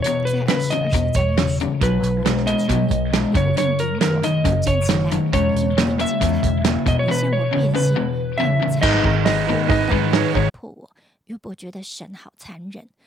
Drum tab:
CC |----------------|----------------|----------------|----------------|
HH |x-x-x-x-x-x-x-x-|x-x-x-x-x-x-x-x-|x-x-x-x-x-x-x-x-|x-x-x-x-x-x-x-x-|
SD |----o-------o---|----oo------o---|----o-------o---|----o-------o---|
BD |--------o-o-----|o-------o-o---o-|--------o-o-----|o-------o-o---o-|

CC |----------------|x---------------|
HH |----------------|----o---o---o---|
SD |----------------|----o-------o---|
BD |----------------|o-o-----o-o---o-|